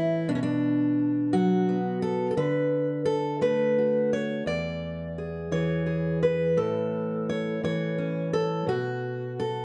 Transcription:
Already playing: A2 E3 E4
0.28 B2 D4
0.35 C#4
0.43 D4
1.33 F#3 F#4
1.69 B3
2.02 A4
2.31 A4
2.37 D3 B4
3.05 A4
3.41 A3 B4
3.78 F#4
4.13 C#5
4.46 E2 D5
5.18 G#4
5.52 E3 C#5
5.86 G#4
6.23 B4
6.57 A2 A4
7.29 C#5
7.63 E3 C#5
7.98 C#4
8.33 A4
8.67 B2 F#4
9.40 A4

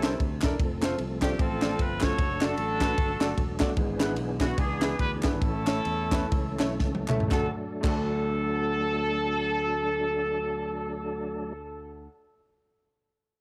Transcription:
Already playing: C2 C3 C#4 E4 A4
0.03 D4 E4 A4 A#4 C5, snare, clap, ride
0.20 D2, kick, ride
0.41 E1 D4 E4 A4 A#4 D5, kick, snare, clap, ride
0.59 F1 F3 A3 C4 A4, kick, ride
0.82 A3 C4 F4 A4 C5, snare, clap, ride
0.98 C2, ride
1.22 A3 C4 F4 G4 A4 D5, kick, snare, clap, ride
1.39 A1 C4 F4 A4, kick, ride
1.62 A3 C4 F4 A4 D5, snare, clap, ride
1.79 G1 B4, kick, ride
2.00 A3 C4 F4 F#4 A4 C5 C#5, kick, snare, clap, ride
2.18 F#1 F#3 A3 D4, kick, ride
2.41 A3 D4 F#4 A4 D5, snare, clap, ride
2.57 A1, ride
2.80 A3 D4 F#4 A4 B4, kick, snare, clap, ride
2.98 G1, kick, ride
3.20 F#1 A3 D4 F#4 A4 D5, snare, clap, ride
3.38 E1, kick, ride
3.59 G1 A3 D4 F#4 A4 D5, kick, snare, clap, ride
3.76 G#1 G#2 E3 B3 G#4, kick, ride
3.99 B3 D4 E4 G#4 B4, snare, clap, ride
4.16 B1, ride
4.40 B3 D4 E4 F#4 G#4 B4, kick, snare, clap, ride
4.58 C#2 B3 D4 G#4, kick, ride
4.81 B3 D4 E4 G#4 B4, snare, clap, ride
4.99 D2 B4, kick, ride
5.23 G#1 B3 C#4 D4 E4 G#4 A4 B4, kick, snare, clap, ride
5.41 A1 A2 A3 C#4 A4, kick, ride
5.67 A3 C#4 E4 A4 C#5, snare, clap, ride
5.85 E2, ride
6.11 A3 C#4 E4 A4 B4, kick, snare, clap, ride
6.32 C#2, kick, ride
6.59 B1 A3 C#4 E4 A4 C#5, snare, clap, ride
6.80 C#2, kick, snare
6.95 high tom
7.08 C#2 A3 C#4 E4 A4 E5, clap, mid tom
7.20 floor tom
7.28 D2 F#3 A3 D4 F#4 A4, kick, snare, clap
7.34 A4
7.81 D2 A3 D4 F#4 A4, kick, clap, crash
7.86 A4

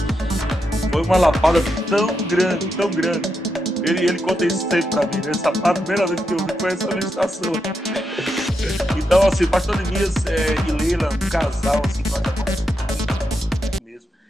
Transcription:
Already playing: A3 D4 E4 A4 A5
0.09 A3, kick, closed hi-hat
0.20 A1 A3, closed hi-hat, percussion blips
0.30 A1 G3, open hi-hat
0.41 A1, clap, closed hi-hat
0.51 A3, kick, clap, closed hi-hat, percussion blips
0.62 A1, closed hi-hat
0.72 A1 A3, open hi-hat
0.83 A1 A3, closed hi-hat
0.93 G3, kick, closed hi-hat, percussion blips
1.04 A2, closed hi-hat
1.14 A1 A3, open hi-hat
1.25 A1, percussion blips
1.35 A#3, kick, clap, closed hi-hat
1.46 A1 E4, snare, closed hi-hat
1.56 A1 A3, snare, open hi-hat
1.67 A1 A3, snare, closed hi-hat, percussion blips
1.77 A3 C4 E4 C5, closed hi-hat, percussion blips, downlifter
1.87 A3, closed hi-hat
1.98 G3, closed hi-hat
2.08 closed hi-hat, percussion blips
2.19 A3, closed hi-hat
2.29 closed hi-hat
2.40 A3, closed hi-hat
2.50 A3 A4 A5, closed hi-hat, percussion blips
2.61 G3, closed hi-hat
2.71 closed hi-hat
2.82 A3, closed hi-hat, percussion blips
2.92 closed hi-hat
3.03 A3, closed hi-hat
3.13 A3, closed hi-hat
3.24 G3, closed hi-hat, percussion blips
3.34 closed hi-hat
3.45 A3, closed hi-hat
3.55 closed hi-hat, percussion blips
3.66 A3, closed hi-hat
3.76 A3, closed hi-hat
3.87 G3, closed hi-hat
3.97 closed hi-hat, percussion blips
4.08 A3, closed hi-hat
4.18 closed hi-hat
4.29 A3, closed hi-hat, percussion blips
4.39 A3, closed hi-hat
4.50 G3, closed hi-hat
4.60 closed hi-hat
4.71 A3, closed hi-hat, percussion blips
4.81 closed hi-hat
4.92 A3, closed hi-hat
5.02 A3, closed hi-hat, percussion blips
5.13 G3, closed hi-hat
5.23 closed hi-hat
5.34 A3, closed hi-hat
5.44 closed hi-hat, percussion blips
5.55 A3, closed hi-hat
5.65 A3, closed hi-hat
5.76 G3, closed hi-hat, percussion blips
5.86 closed hi-hat
5.97 A3, closed hi-hat
6.07 closed hi-hat
6.18 A3, closed hi-hat, percussion blips
6.28 A3, closed hi-hat
6.39 G3, closed hi-hat
6.49 closed hi-hat, percussion blips
6.60 A3, closed hi-hat
6.70 closed hi-hat
6.81 A3, closed hi-hat
6.91 A3, closed hi-hat, percussion blips
7.01 G3, closed hi-hat
7.12 closed hi-hat
7.22 A3, closed hi-hat, percussion blips
7.33 closed hi-hat
7.43 A3, closed hi-hat
7.54 A3, closed hi-hat
7.64 G3, closed hi-hat, percussion blips, reverse cymbal
7.75 closed hi-hat
7.85 A3, closed hi-hat
7.96 A3, closed hi-hat, percussion blips
8.27 snare
8.38 snare
8.48 A3, kick, closed hi-hat, crash, percussion blips
8.59 A1 A3, closed hi-hat
8.69 A1 G3, open hi-hat
8.80 A1, closed hi-hat, percussion blips
8.90 A3, kick, clap, closed hi-hat
9.01 A1, closed hi-hat
9.11 A1 A3, open hi-hat
9.22 A1 A3, closed hi-hat, percussion blips
9.32 G3, kick, closed hi-hat
9.43 A1, clap, closed hi-hat
9.53 A1 A3, open hi-hat, percussion blips
9.64 A1, closed hi-hat
9.74 A3, kick, clap, closed hi-hat
9.85 A1 A3, closed hi-hat
9.95 A1 G3, open hi-hat, percussion blips
10.06 A1, closed hi-hat
10.16 A3, kick, closed hi-hat
10.27 A1, closed hi-hat, percussion blips
10.37 A1 A3, open hi-hat
10.48 A1 A3, clap, closed hi-hat
10.58 G3, kick, clap, closed hi-hat
10.69 A1, closed hi-hat, percussion blips
10.79 A1 A3, open hi-hat
10.90 A1, closed hi-hat
11.00 A3, kick, closed hi-hat, percussion blips
11.11 A1 A3, closed hi-hat
11.21 A1 G3, open hi-hat
11.32 A1, closed hi-hat
11.42 A3, kick, clap, closed hi-hat, percussion blips
11.53 A1, closed hi-hat
11.63 A1 A3, open hi-hat
11.73 A1 A3, closed hi-hat, percussion blips
11.84 G3, kick, closed hi-hat
11.95 A1, closed hi-hat
12.05 A1 A3, open hi-hat
12.15 A1, closed hi-hat, percussion blips
12.26 A3, kick, clap, closed hi-hat
12.36 A1 A3, closed hi-hat
12.47 A1 G3, open hi-hat, percussion blips
12.57 A1, closed hi-hat
12.68 A3, kick, closed hi-hat
12.78 A1, clap, closed hi-hat
12.89 A1 A3, open hi-hat, percussion blips
12.99 A1 A3, closed hi-hat
13.10 G3, kick, clap, closed hi-hat
13.20 A1, closed hi-hat, percussion blips
13.31 A1 A3, open hi-hat
13.41 A1, closed hi-hat
13.52 A3, kick, closed hi-hat
13.62 A1 A3, closed hi-hat, percussion blips
13.73 A1 G3, open hi-hat

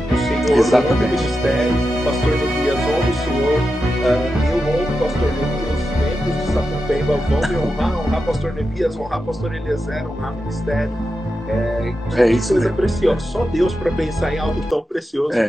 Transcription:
Already playing: E1 G#3 B4
0.10 B1 B2 D#3 F#3 B3 D#4 F#4 B4 D#5 F#5, taiko
0.37 B3
0.63 B1 B3 C4 F#4
0.90 B1 B2 B3, taiko
1.04 C4
1.16 B1 B3 D#4 F#4
1.43 B1 B2 D#4 F#4
1.70 B1 B2 B3, taiko
1.96 B3
2.22 B1 B2 B3 F#4, taiko
2.49 B3
2.76 B1 B3 E4 F#4
3.02 B1 B2 B3 D#4, taiko
3.17 E4
3.29 B1 B3 D#4 F#4
3.56 B1 B2 D#4 F#4
3.82 B1 B2 B3 F#4, taiko
4.09 B3 E4, taiko low-mid
4.23 E4
4.35 D1 D2 D3 F#3 A3 D4 F#4 D5 F#5, taiko
4.62 D3
4.88 D2 D3 A3 C4 F#4
5.15 D2 D3 A3 B3, taiko
5.30 C4
5.42 D2 D3 A3 B3 D4
5.68 D2 F#3 F#4
5.94 D2 D3 A3, taiko
6.21 D3, taiko low-mid
6.35 G3
6.47 D2 D3 A3, taiko
6.75 D3
7.01 D2 D3 A3 F#4
7.27 D2 D3 A3, taiko
7.54 D2 D3 A3 D4
7.80 D2 F#3 F#4, taiko high
8.06 D2 D3 A3, taiko high
8.33 D3, taiko low
8.59 A1 A2 E3 A3 E4 C5 A5, taiko
8.86 A1 A2 A3 C4 E4
9.13 A1 A2 C4 E4
9.40 A1 A2 A3
9.66 A1 A2 C4
9.92 A1 A2 C4 E4
10.19 A1 A2 A3
10.46 A1 A2 C4 A4
10.72 A1 A2 A3
10.99 A1 A2 A3 C4 E4
11.25 A1 A2 C4 E4
11.52 A1 A2 A3
11.78 A1 A2 C4
12.05 A1 A2 C4 E4
12.31 A1 A2 A3
12.58 A1 A2 C4 A4
12.84 E1 E2 E3 G#3 E4 G#4 G#5, taiko
13.11 E1 E2 E3 B3
13.38 E1 E2 G#3 E4
13.64 E1 E2 E3 G#3
13.91 E1 E2 G#3 B3 B4
14.17 E1 E2 G#3 E4
14.43 E1 E2 E3 G#3

